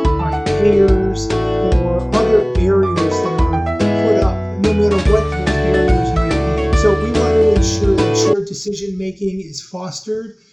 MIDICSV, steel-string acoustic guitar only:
0, 0, Header, 1, 2, 480
1, 0, Start_track
1, 0, Tempo, 417246
1, 59, Time_signature, 4, 2, 24, 8
1, 9593, End_track
2, 0, Start_track
2, 0, Title_t, "Steel-string acoustic guitar"
2, 0, Program_c, 0, 25
2, 55, Note_on_c, 0, 50, 89
2, 520, Note_off_c, 0, 50, 0
2, 533, Note_on_c, 0, 50, 86
2, 541, Note_on_c, 0, 57, 82
2, 548, Note_on_c, 0, 62, 101
2, 553, Note_on_c, 0, 66, 91
2, 821, Note_off_c, 0, 66, 0
2, 835, Note_on_c, 0, 66, 59
2, 836, Note_off_c, 0, 50, 0
2, 839, Note_off_c, 0, 57, 0
2, 843, Note_off_c, 0, 62, 0
2, 856, Note_on_c, 0, 62, 45
2, 1004, Note_off_c, 0, 66, 0
2, 1015, Note_off_c, 0, 62, 0
2, 1017, Note_on_c, 0, 45, 91
2, 1490, Note_on_c, 0, 50, 76
2, 1499, Note_on_c, 0, 57, 86
2, 1501, Note_on_c, 0, 62, 92
2, 1512, Note_on_c, 0, 66, 100
2, 1945, Note_off_c, 0, 45, 0
2, 1958, Note_off_c, 0, 50, 0
2, 1962, Note_off_c, 0, 57, 0
2, 1964, Note_off_c, 0, 62, 0
2, 1969, Note_off_c, 0, 66, 0
2, 1974, Note_on_c, 0, 47, 94
2, 2443, Note_on_c, 0, 51, 83
2, 2453, Note_on_c, 0, 57, 83
2, 2461, Note_on_c, 0, 59, 78
2, 2466, Note_on_c, 0, 66, 84
2, 2745, Note_off_c, 0, 66, 0
2, 2751, Note_off_c, 0, 51, 0
2, 2756, Note_off_c, 0, 57, 0
2, 2758, Note_on_c, 0, 66, 54
2, 2760, Note_off_c, 0, 59, 0
2, 2774, Note_on_c, 0, 59, 41
2, 2903, Note_off_c, 0, 47, 0
2, 2926, Note_off_c, 0, 66, 0
2, 2933, Note_on_c, 0, 42, 89
2, 2934, Note_off_c, 0, 59, 0
2, 3406, Note_on_c, 0, 51, 93
2, 3415, Note_on_c, 0, 57, 84
2, 3420, Note_on_c, 0, 59, 89
2, 3427, Note_on_c, 0, 66, 95
2, 3706, Note_off_c, 0, 66, 0
2, 3712, Note_off_c, 0, 51, 0
2, 3717, Note_off_c, 0, 57, 0
2, 3719, Note_off_c, 0, 59, 0
2, 3720, Note_on_c, 0, 66, 60
2, 3738, Note_on_c, 0, 59, 53
2, 3863, Note_off_c, 0, 42, 0
2, 3887, Note_off_c, 0, 66, 0
2, 3893, Note_on_c, 0, 40, 96
2, 3896, Note_off_c, 0, 59, 0
2, 4365, Note_on_c, 0, 52, 88
2, 4372, Note_on_c, 0, 56, 93
2, 4379, Note_on_c, 0, 59, 103
2, 4384, Note_on_c, 0, 64, 84
2, 4823, Note_off_c, 0, 40, 0
2, 4835, Note_off_c, 0, 52, 0
2, 4839, Note_off_c, 0, 56, 0
2, 4843, Note_off_c, 0, 59, 0
2, 4845, Note_off_c, 0, 64, 0
2, 4855, Note_on_c, 0, 47, 83
2, 5320, Note_off_c, 0, 47, 0
2, 5334, Note_on_c, 0, 49, 91
2, 5800, Note_off_c, 0, 49, 0
2, 5820, Note_on_c, 0, 50, 97
2, 6276, Note_off_c, 0, 50, 0
2, 6290, Note_on_c, 0, 50, 83
2, 6294, Note_on_c, 0, 57, 88
2, 6301, Note_on_c, 0, 62, 96
2, 6306, Note_on_c, 0, 66, 88
2, 6592, Note_off_c, 0, 66, 0
2, 6594, Note_off_c, 0, 50, 0
2, 6596, Note_off_c, 0, 57, 0
2, 6600, Note_off_c, 0, 62, 0
2, 6606, Note_on_c, 0, 66, 63
2, 6622, Note_on_c, 0, 62, 50
2, 6770, Note_off_c, 0, 66, 0
2, 6778, Note_off_c, 0, 62, 0
2, 6781, Note_on_c, 0, 45, 87
2, 7274, Note_on_c, 0, 57, 87
2, 7277, Note_on_c, 0, 62, 90
2, 7283, Note_on_c, 0, 66, 92
2, 7707, Note_off_c, 0, 45, 0
2, 7730, Note_off_c, 0, 57, 0
2, 7731, Note_off_c, 0, 62, 0
2, 7734, Note_off_c, 0, 66, 0
2, 7744, Note_on_c, 0, 50, 93
2, 8198, Note_off_c, 0, 50, 0
2, 8212, Note_on_c, 0, 50, 87
2, 8219, Note_on_c, 0, 57, 98
2, 8223, Note_on_c, 0, 62, 96
2, 8228, Note_on_c, 0, 66, 89
2, 8511, Note_off_c, 0, 66, 0
2, 8515, Note_off_c, 0, 50, 0
2, 8519, Note_off_c, 0, 57, 0
2, 8520, Note_off_c, 0, 62, 0
2, 8525, Note_on_c, 0, 66, 58
2, 8545, Note_on_c, 0, 62, 49
2, 8689, Note_off_c, 0, 66, 0
2, 8691, Note_on_c, 0, 45, 96
2, 8699, Note_off_c, 0, 62, 0
2, 9175, Note_on_c, 0, 50, 88
2, 9183, Note_on_c, 0, 57, 91
2, 9190, Note_on_c, 0, 62, 93
2, 9192, Note_on_c, 0, 66, 90
2, 9464, Note_off_c, 0, 66, 0
2, 9476, Note_off_c, 0, 50, 0
2, 9478, Note_on_c, 0, 66, 66
2, 9480, Note_off_c, 0, 57, 0
2, 9484, Note_off_c, 0, 62, 0
2, 9498, Note_on_c, 0, 62, 54
2, 9593, Note_off_c, 0, 45, 0
2, 9593, Note_off_c, 0, 62, 0
2, 9593, Note_off_c, 0, 66, 0
2, 9593, End_track
0, 0, End_of_file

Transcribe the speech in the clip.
by payers or other barriers that are put up, no matter what those barriers might be. So we want to ensure that shared decision making is fostered